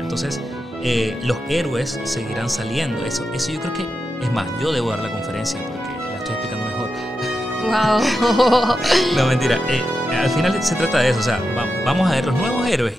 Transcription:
Already playing: tuba E2, trombone section E3, french horn section B3, trumpet section E5
0.26 tuba C#2, trombone section C#3, trumpet section C#5
0.49 tuba B1, trombone section B2, trumpet section B4
0.72 tuba E2, trombone section E3, trumpet section E5
0.92 tuba C#2, trombone section C#3, french horn section A#3, trumpet section C#5
1.25 french horn section C#4
1.59 french horn section D#4
1.90 tuba C#2, trombone section C#3, french horn section E4, trumpet section C#5
2.22 tuba C#2, trombone section C#3, french horn section F#4, trumpet section C#5
2.57 french horn section A#3
2.88 tuba A#1, trombone section A#2, french horn section C#4, trumpet section A#4
3.55 tuba E1, trombone section E3 B3, french horn section E4, trumpet section G#4
3.89 french horn section C#4
4.21 trumpet section B4
4.44 trumpet section B4
4.66 trumpet section B4
4.89 french horn section B3, trumpet section E5
5.23 french horn section C#4
5.54 trumpet section C#5
5.76 trumpet section B4
5.97 trumpet section E5
6.19 tuba B1, trombone section F#3, french horn section D#4, trumpet section D#5
6.52 french horn section F#4
6.85 french horn section G#4
7.17 french horn section F#4, trumpet section D#5
7.49 trumpet section D#5
8.12 french horn section E4, trumpet section B4
8.45 french horn section D#4
8.77 tuba E1, trombone section B2 B3, french horn section E4, trumpet section G#4
9.08 french horn section F#4
9.40 french horn section G#4, trumpet section B4
9.63 trumpet section B4
9.85 trumpet section B4
10.06 french horn section E4, trumpet section E5
10.39 french horn section G#3
10.73 trumpet section C#5
10.95 trumpet section B4
11.16 trumpet section E5
11.37 tuba F#1, timpani F#2, trombone section A#2 F#3, trumpet section C#5
12.02 french horn section A#3
12.34 trumpet section C#5
12.66 trumpet section C#5

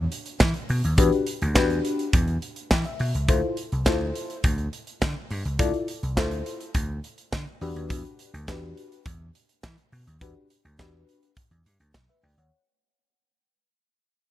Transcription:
0.12 closed hi-hat
0.26 closed hi-hat
0.40 slap bass E3, kick, snare, clap
0.54 closed hi-hat
0.69 slap bass B2, open hi-hat
0.84 slap bass D#2, closed hi-hat
0.98 slap bass E2, fm electric piano D4 F#4 G4 B4, kick, closed hi-hat
1.12 closed hi-hat
1.27 closed hi-hat
1.42 slap bass D2, closed hi-hat
1.55 slap bass E2, fm electric piano D4 F#4 G4 B4, kick, snare, clap
1.70 closed hi-hat
1.85 closed hi-hat
1.99 closed hi-hat
2.13 slap bass E2, kick, closed hi-hat
2.27 closed hi-hat
2.42 closed hi-hat
2.56 closed hi-hat
2.71 slap bass E3, fm electric piano G5, kick, snare, clap
2.84 fm electric piano E5, closed hi-hat
2.99 slap bass B2, open hi-hat
3.15 slap bass C#2, closed hi-hat
3.28 slap bass D2, fm electric piano E4 F4 A4 C5, kick, closed hi-hat
3.57 closed hi-hat
3.72 slap bass C2, closed hi-hat
3.86 slap bass D2, fm electric piano E4 F4 A4 C5, kick, snare, clap
4.15 closed hi-hat
4.30 closed hi-hat
4.44 slap bass D2, kick, closed hi-hat
4.58 closed hi-hat
4.73 closed hi-hat
4.87 closed hi-hat
5.02 slap bass D3, kick, snare, clap
5.30 slap bass G2, open hi-hat
5.45 slap bass C#2, closed hi-hat
5.59 slap bass D2, fm electric piano E4 F4 A4 D5, kick, closed hi-hat
5.74 closed hi-hat
5.88 closed hi-hat
6.03 slap bass C2, closed hi-hat
6.17 slap bass D2, fm electric piano E4 F4 A4 C5, kick, snare, clap
6.31 closed hi-hat
6.46 closed hi-hat
6.61 closed hi-hat
6.74 slap bass D2, kick, closed hi-hat
7.04 closed hi-hat
7.18 closed hi-hat
7.32 slap bass D3, kick, snare, clap
7.61 slap bass E2, fm electric piano D4 F#4 G4 B4, open hi-hat
7.76 slap bass D#2, closed hi-hat
7.90 slap bass E2, kick, closed hi-hat
8.05 closed hi-hat
8.19 closed hi-hat
8.34 slap bass D2, closed hi-hat
8.48 fm electric piano D4 F#4 G4 B4, kick, snare, clap
8.77 closed hi-hat
8.92 closed hi-hat
9.06 slap bass E2, kick, closed hi-hat
9.35 closed hi-hat
9.49 closed hi-hat
9.63 slap bass E3, kick, snare, clap
9.78 closed hi-hat
9.92 slap bass B2, open hi-hat
10.07 slap bass D#2, closed hi-hat
10.21 slap bass E2, fm electric piano D4 F#4 G4 B4, kick, closed hi-hat
10.50 closed hi-hat
10.65 slap bass D2, closed hi-hat
10.79 slap bass E2, fm electric piano D4 F#4 G4 B4, kick, snare, clap
11.09 closed hi-hat
11.23 closed hi-hat
11.37 kick, closed hi-hat
11.51 slap bass E2, closed hi-hat
11.66 slap bass G2, closed hi-hat
11.80 slap bass D2, closed hi-hat
11.94 slap bass B1, kick, snare, clap
12.08 fm electric piano B4 E5, closed hi-hat
12.23 slap bass D2, fm electric piano D5 G5, open hi-hat
12.37 slap bass D#2, fm electric piano C#5 F#5, closed hi-hat

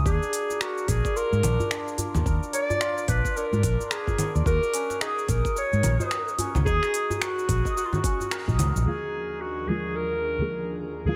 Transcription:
Already playing: santur A#3 C#4 D#4 F#4 A#4 D#5
0.05 fretless electric bass D#2, santur D4, clarinet G#4, kick, shaker
0.23 shaker
0.33 open hi-hat, shaker
0.50 djembe slap, djembe tone, shaker
0.61 clarinet F#4, santur A#4, finger snap, shaker
0.78 shaker
0.88 fretless electric bass A#1, clarinet G#4, santur A#4, kick, open hi-hat, shaker
1.05 santur D5, kick, shaker
1.16 santur F4, clarinet A#4, shaker
1.32 fretless electric bass G#2, shaker
1.43 fretless electric bass A#1, santur D4, open hi-hat, low conga, shaker
1.60 djembe tone, djembe bass, shaker
1.71 santur D4, finger snap, shaker
1.88 shaker
1.98 open hi-hat, djembe tone, djembe bass, shaker
2.15 fretless electric bass D#2, djembe slap, low conga, shaker
2.26 fretless electric bass D#2, santur A#4, kick, shaker
2.43 shaker
2.53 santur A#4, clarinet D5, open hi-hat, shaker
2.70 santur D5, djembe slap, djembe tone, djembe bass, shaker
2.81 santur F4, finger snap, shaker
2.98 shaker
3.08 fretless electric bass A#1, santur D4, clarinet B4, kick, open hi-hat, shaker
3.25 kick, shaker
3.36 santur D4, clarinet A#4, shaker
3.53 fretless electric bass G#2, djembe bass, shaker
3.63 fretless electric bass A#1, kick, open hi-hat, shaker
3.80 djembe slap, djembe tone, shaker
3.85 clarinet A#4
3.91 clarinet G#4, santur A#4, finger snap, shaker
4.07 kick, djembe bass, shaker
4.18 santur A#4, open hi-hat, low conga, shaker
4.35 fretless electric bass D#2, santur D5, djembe tone, shaker
4.46 fretless electric bass D#2, santur F#4, clarinet A#4, kick, shaker
4.63 shaker
4.74 santur C#4, open hi-hat, shaker
4.90 djembe slap, djembe tone, shaker
5.01 santur D#4, clarinet G#4, finger snap, shaker
5.19 shaker
5.28 fretless electric bass A#1, clarinet A#4, kick, open hi-hat, shaker
5.45 kick, shaker
5.56 santur A#4, clarinet C#5, shaker
5.73 fretless electric bass G#2, shaker
5.83 fretless electric bass A#1, santur A#4, open hi-hat, low conga, shaker
6.00 santur D#5, djembe tone, djembe bass, shaker
6.11 santur F#4, finger snap, shaker
6.28 shaker
6.38 santur C#4, open hi-hat, djembe tone, djembe bass, shaker
6.55 fretless electric bass C#2, djembe slap, low conga, shaker
6.66 fretless electric bass D#2, santur D#4, clarinet G#4, kick, shaker
6.83 finger snap, shaker
6.94 open hi-hat, shaker
7.10 djembe slap, djembe tone, djembe bass, shaker
7.15 clarinet G#4
7.21 clarinet F#4, santur A#4, finger snap, shaker
7.39 shaker
7.49 fretless electric bass A#1, santur A#4, kick, open hi-hat, shaker
7.65 santur D#5, kick, shaker
7.76 clarinet F#4, santur F#4, shaker
7.85 clarinet F4
7.92 clarinet F#4, djembe bass, low conga, shaker
8.04 santur C#4, kick, open hi-hat, shaker
8.20 djembe slap, djembe tone, shaker
8.31 santur A#4, finger snap, shaker
8.48 fretless electric bass A#1, santur D#4, kick, djembe bass, shaker
8.59 fretless electric bass C#2, open hi-hat, low conga, shaker
8.76 fretless electric bass A#1, djembe tone, shaker
8.84 synth stab D#2 D3 F3 G#3 A#3 F4, analog synth pad D#2 F3 D4 G#4 A#4, clarinet G#4
9.41 clarinet F#4
9.67 synth stab D#2 D3 F3 G#3 A#3 F4, clarinet G#4
9.96 clarinet A#4
10.38 synth stab D#2 D3 F3 G#3 A#3
10.42 synth stab G#4
11.05 synth stab D#2 D3 F3 G#3 A#3, clarinet G#4
11.09 synth stab F4

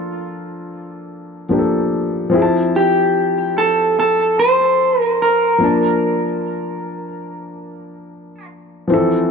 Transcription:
Already playing: grand piano F3 A#3 D4 A4
1.49 grand piano F3 A#3 D4 G4
1.59 grand piano A4
2.30 grand piano F3 C4 E4
2.35 grand piano G#4
2.42 grand piano A5
2.76 clean electric guitar G4
3.58 clean electric guitar A4
4.00 clean electric guitar A4
4.39 clean electric guitar C5
5.00 clean electric guitar A#4
5.22 clean electric guitar A#4
5.58 grand piano F3 A#3
5.62 grand piano D4 A5
8.87 grand piano F3 C4
8.92 grand piano E3 A4

